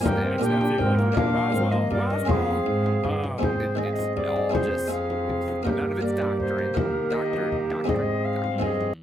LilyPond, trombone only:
\new Staff \with { instrumentName = "Trombone" } { \time 3/4 \key g \phrygian \tempo 4 = 162 bes8 c'8 d'8 d'8 c'8 bes8 | d'4 c'8 bes4 r8 | c'2~ c'8 r8 | c'4 c'2 |
c'4 c'2 | bes4 bes2 | bes4 bes2 | c'2 c'4 | }